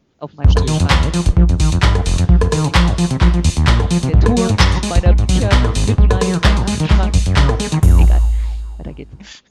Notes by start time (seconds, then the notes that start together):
0.44 F2, kick
0.57 F2, cross-stick, closed hi-hat
0.68 D#3, open hi-hat
0.80 F2, closed hi-hat
0.90 D#2, kick, clap
1.03 F3, closed hi-hat
1.14 F3, open hi-hat
1.26 F1, closed hi-hat
1.37 F3, kick
1.49 F2, closed hi-hat
1.60 D#3, kick, open hi-hat
1.72 F2, closed hi-hat
1.82 G#2, kick, clap
1.95 F2, cross-stick, closed hi-hat
2.06 F1, open hi-hat
2.18 F2, closed hi-hat
2.29 F3, kick
2.41 F2, cross-stick, closed hi-hat
2.52 D#3, cross-stick, open hi-hat
2.64 C3, closed hi-hat
2.75 F3, kick, clap
2.88 F2, closed hi-hat
2.98 F3, open hi-hat
3.11 C3, closed hi-hat
3.21 F3, kick, clap
3.34 F3, closed hi-hat
3.44 D#2, open hi-hat
3.57 D#2, closed hi-hat
3.67 A#2, kick, clap
3.80 F2, cross-stick, closed hi-hat
3.91 F3, open hi-hat
4.03 C3, closed hi-hat
4.14 G#2, kick
4.26 G#2, cross-stick, closed hi-hat
4.37 F#3, open hi-hat
4.49 G#2, closed hi-hat
4.59 F#2, kick, clap
4.72 G#3, closed hi-hat
4.83 G#3, open hi-hat
4.95 G#1, closed hi-hat
5.06 G#3, kick
5.18 G#2, closed hi-hat
5.29 F#3, kick, open hi-hat
5.41 G#2, closed hi-hat
5.52 B2, kick, clap
5.64 G#2, cross-stick, closed hi-hat
5.75 G#1, open hi-hat
5.88 G#2, closed hi-hat
5.98 G#3, kick
6.11 G#2, cross-stick, closed hi-hat
6.21 F#3, cross-stick, open hi-hat
6.34 D#3, closed hi-hat
6.44 G#3, kick, clap
6.57 G#2, closed hi-hat
6.67 G#3, open hi-hat
6.80 D#3, closed hi-hat
6.90 G#3, kick, clap
7.03 G#3, closed hi-hat
7.14 F#2, kick, open hi-hat
7.26 F#2, closed hi-hat
7.36 C#3, kick, clap
7.49 G#2, cross-stick, closed hi-hat
7.60 G#3, open hi-hat
7.72 D#3, closed hi-hat
7.83 F2, kick, floor tom, crash